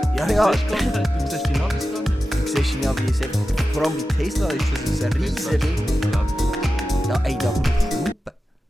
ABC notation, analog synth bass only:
X:1
M:4/4
L:1/16
Q:"Swing 16ths" 1/4=118
K:G#dor
V:1 name="Analog synth bass" clef=bass
z2 F,,, z3 F,,, z2 C,, z3 C,, z2 | G,,, z G,,, z3 G,,, z3 G,, F,,, z4 | z2 G,,, z3 G,,, z2 F,,, z3 G,, F,,, G,, | F,,, z F,,, z3 F,,, z3 F,, C,, z4 |]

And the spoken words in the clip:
ja, Du, ja. siehst gar du siehst die Navis gar nicht. Du siehst auch, es effektiv... Vor allem bei Tesla ist das ein riesiges ist Ding. Unglaublich scheiße, ja. Da, ey, da brauchst du Lupe.